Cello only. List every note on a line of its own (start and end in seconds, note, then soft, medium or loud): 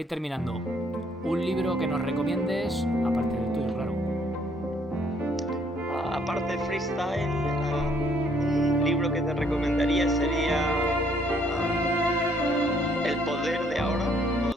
0.36 0.63 F3 soft
0.66 0.74 A#3 soft
0.94 1.02 A3 soft
1.22 1.50 C4 soft
1.51 2.07 C4 medium
2.08 2.35 D4 soft
2.36 2.44 C4 soft
2.64 3.23 A#3 medium
3.21 3.78 A3 medium
3.78 4.61 G3 soft
4.90 5.17 A3 soft
5.19 5.27 D4 medium
5.48 5.56 C4 soft
5.76 6.03 F4 medium
6.04 6.62 F4 medium
6.60 6.88 A4 medium
6.88 6.96 G4 medium
7.16 7.73 F4 medium
7.71 8.28 E4 medium
8.27 9.10 D4 medium
9.38 10.21 D4 medium
10.19 10.48 E4 medium
10.47 11.28 F4 medium
11.29 11.37 G4 medium
11.56 12.41 F4 medium
12.39 12.69 D4 medium
12.68 13.51 C4 medium
13.78 14.03 G3 medium
14.06 14.35 C4 medium
14.34 14.52 A#3 medium